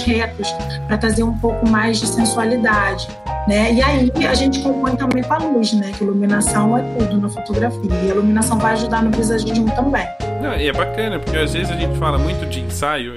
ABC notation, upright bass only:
X:1
M:4/4
L:1/8
Q:"Swing" 1/4=112
K:Ab
V:1 name="Upright bass" clef=bass
_F,,2 D,,2 _G,,,2 B,,,2 | A,,,2 B,,, z C,,2 (3D,, C,, A,,, | E,,2 B,,,2 z4 | [K:Db] D,2 B,, z A,, z F,,2 |
C,,2 B,,,2 F,,, z ^G,,, z | B,,,2 C,,2 D,,2 F,,2 |]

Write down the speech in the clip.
retos para trazer um pouco mais de sensualidade. Né? E aí a gente compõe também com a luz, né? Que iluminação é tudo na fotografia. E a iluminação vai ajudar no visagismo também. Não, e é bacana, porque às vezes a gente fala muito de ensaio.